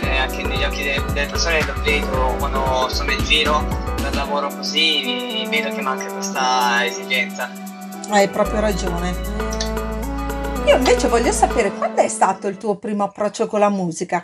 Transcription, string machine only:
0.03 4.20 G3 medium
0.03 4.20 C#5 medium
0.03 4.20 E5 medium
0.03 2.12 B5 medium
2.14 4.22 C#6 medium
4.24 12.62 G3 medium
4.24 8.41 E5 medium
4.24 10.52 F#5 medium
4.24 8.41 D6 medium
8.45 12.62 C#5 medium
8.45 12.62 B5 medium
10.56 12.62 E5 medium

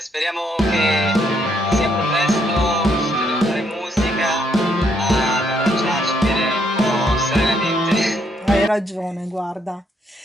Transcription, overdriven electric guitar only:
0.60 1.15 G2 loud
1.17 1.44 C3 loud
1.46 2.00 G2 loud
2.01 2.28 D3 loud
2.29 2.85 G2 medium
2.85 3.12 D3 loud
3.13 3.41 B2 loud
3.98 4.53 C3 loud
4.55 4.82 F3 medium
4.83 5.10 G2 loud
5.12 5.66 C3 loud
5.67 5.94 F3 loud
5.94 6.50 C3 loud
6.51 6.78 G3 loud
6.78 7.34 C3 loud
7.34 7.62 G3 loud
7.64 7.91 E3 loud
8.49 8.68 E3 loud

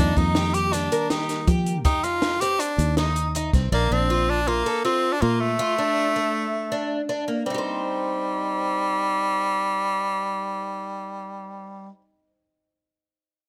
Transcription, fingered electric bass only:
0.00 0.16 F2 medium
0.17 0.88 F2 medium
1.47 1.85 F3 medium
1.85 2.56 F2 loud
2.78 3.49 D#2 medium
3.53 3.71 C2 medium
3.72 3.90 A#1 loud
3.91 4.62 A#1 medium
5.22 5.57 A#2 medium

